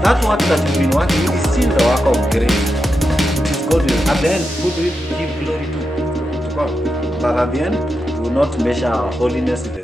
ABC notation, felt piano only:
X:1
M:4/4
L:1/8
Q:1/4=172
K:Ebm
V:1 name="Felt piano"
z2 E E E z2 E | E E z2 E E E z | z E E E z2 E E | E E E z2 E E E |
z2 E E E z2 E | E E z2 E E E z | z E E E z B E z |]